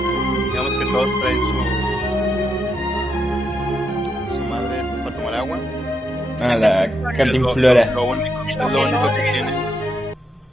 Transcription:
0.00 0.43 C2 medium
0.00 0.15 G#3 medium
0.00 0.16 F4 medium
0.00 0.15 C5 medium
0.00 0.48 C6 loud
0.15 0.33 C4 medium
0.15 0.51 G4 medium
0.15 0.33 G#4 medium
0.33 0.52 G#3 medium
0.33 0.52 C5 medium
0.52 1.17 C2 medium
0.52 0.69 F#3 medium
0.52 0.69 F#4 medium
0.52 1.25 G#4 medium
0.52 0.88 D#6 medium
0.52 0.89 D#6 loud
0.69 0.88 G#3 medium
0.69 0.88 G#4 medium
0.88 1.07 F#3 medium
0.88 1.07 F#4 medium
0.88 1.62 C6 medium
0.88 1.63 C6 loud
1.06 1.25 G#3 medium
1.06 1.25 G#4 medium
1.25 1.91 C2 medium
1.25 1.42 F#3 medium
1.25 1.62 D#4 medium
1.25 1.43 F#4 medium
1.43 1.62 G#3 medium
1.43 1.62 G#4 medium
1.62 1.81 F#3 medium
1.62 1.81 F#4 medium
1.62 2.75 F#4 medium
1.62 1.99 A#5 medium
1.62 2.00 A#5 medium
1.81 2.01 G#3 medium
1.81 2.00 G#4 medium
1.99 2.67 C2 medium
1.99 2.18 F#3 medium
1.99 2.18 F#4 medium
1.99 2.75 D#5 medium
2.19 2.38 G#3 medium
2.19 2.38 G#4 medium
2.38 2.57 F#3 medium
2.38 2.57 F#4 medium
2.58 2.76 G#3 medium
2.58 2.76 G#4 medium
2.74 3.42 C#2 medium
2.74 2.93 F3 medium
2.74 4.29 F4 medium
2.74 2.93 F4 medium
2.74 3.11 A#5 medium
2.94 3.13 G#3 medium
2.94 3.12 G#4 medium
3.13 3.32 F3 medium
3.13 3.31 F4 medium
3.13 3.89 G#5 medium
3.31 3.50 G#3 medium
3.31 3.50 G#4 soft
3.50 4.20 C#2 medium
3.50 3.68 F3 medium
3.50 3.68 F4 medium
3.69 3.89 G#3 soft
3.69 3.89 G#4 soft
3.88 4.09 F3 soft
3.88 4.09 F4 medium
3.88 4.29 G5 medium
4.08 4.29 G#3 soft
4.08 4.29 G#4 soft
4.28 5.03 C#2 medium
4.28 4.48 C#4 soft
4.28 4.48 F4 soft
4.28 4.69 G4 medium
4.28 5.12 F5 medium
4.28 5.14 F5 medium
4.50 4.71 A#3 soft
4.50 4.71 C#4 soft
4.70 4.91 C#4 soft
4.70 5.14 F4 medium
4.70 4.92 F4 soft
4.92 5.14 A#3 soft
4.92 5.14 C#4 soft
5.13 5.91 D#2 medium
5.13 7.31 C4 soft
5.13 5.34 D#4 soft
5.13 5.34 G#4 soft
5.13 6.88 D#5 medium
5.13 6.86 D#5 medium
5.36 5.58 C4 soft
5.36 5.58 C5 soft
5.58 5.80 D#4 soft
5.58 5.80 G#4 soft
5.81 6.03 C4 soft
5.81 6.02 C5 soft
6.02 6.79 D#2 medium
6.02 6.23 D#4 soft
6.02 6.23 G#4 soft
6.25 6.46 C4 soft
6.25 6.46 C5 soft
6.46 6.68 D#4 soft
6.46 6.68 G#4 soft
6.67 6.88 C4 soft
6.67 6.88 C5 soft
6.88 7.64 D#2 medium
6.88 7.08 G3 soft
6.88 7.08 G4 soft
7.10 7.31 A#3 soft
7.10 7.31 A#4 soft
7.30 7.52 G3 soft
7.30 7.52 G4 soft
7.52 7.73 A#3 soft
7.52 7.74 A#4 soft
7.73 10.13 G#1 medium
7.73 10.13 G#2 medium
7.73 8.57 D#4 medium
7.73 8.57 D#5 medium
8.61 9.42 G#4 medium
8.61 8.99 D#5 medium
8.61 9.42 G#5 medium
9.01 9.41 C5 medium
9.41 9.82 F4 medium
9.41 10.13 G#4 medium
9.41 9.81 F5 loud
9.82 10.13 D#4 medium
9.82 10.13 D#5 medium

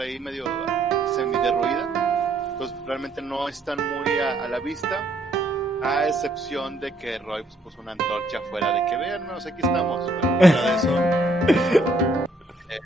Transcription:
0.46 0.74 E4 medium
0.68 1.34 F4 medium
0.91 2.32 G4 medium
1.34 1.69 F4 medium
1.63 2.01 E4 medium
1.95 3.46 F4 medium
3.78 4.12 A4 medium
4.06 4.89 A#4 medium
4.83 6.15 A4 medium
5.33 6.74 G4 medium
5.85 7.50 F4 medium
8.00 9.18 C5 medium
8.62 10.13 F4 medium
9.63 10.21 F3 medium
9.63 djembe bass medium
9.78 11.20 G4 medium
9.78 djembe slap soft
10.08 10.22 A4 medium
10.22 12.05 F3 medium
10.22 10.52 A4 medium
10.22 djembe tone medium
10.22 djembe bass medium
10.53 11.41 A4 medium
10.62 10.81 A3 medium
10.67 11.11 C4 medium
10.67 djembe slap medium
10.82 11.67 F3 loud
10.82 djembe bass medium
10.96 11.85 F4 medium
10.96 djembe tone medium
11.12 11.56 C4 medium
11.12 11.56 D5 medium
11.28 djembe slap soft
11.41 12.26 A4 medium
11.41 djembe slap soft
11.41 djembe bass medium
11.56 12.26 C4 medium
11.56 12.26 D5 medium
11.71 12.26 E3 medium
11.86 12.26 F4 medium
11.86 djembe slap medium
11.86 djembe tone medium
11.99 12.26 C3 medium
11.99 djembe bass medium
12.14 12.26 D4 medium
12.14 djembe slap soft

